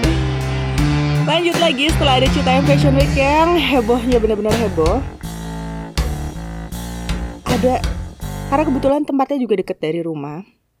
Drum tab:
CC |x-x-x-x-x-x-x---|x---------------|----------------|
HH |----------------|----o---o---o---|o---o---o---o---|
SD |--------o--o--o-|--------o-------|--------o-------|
FT |---------------o|----------------|----------------|
BD |o---o-----o-o---|o-----o---o-----|o-----o---o-----|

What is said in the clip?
Lanjut lagi setelah ada Cita Fashion Week yang hebohnya bener-bener heboh. Ada karena kebetulan tempatnya juga deket dari rumah.